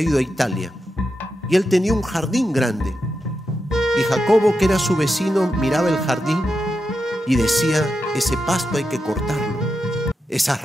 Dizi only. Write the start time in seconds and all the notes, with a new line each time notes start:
3.71 A#4
4.16 G#4
4.62 F4
5.08 D#4
5.54 D#4
6.22 F4
6.46 G#4
6.91 A#4
7.37 A#4
7.82 G#4
8.04 G#4
8.28 F4
8.72 D#4
9.18 G#4
9.61 A#4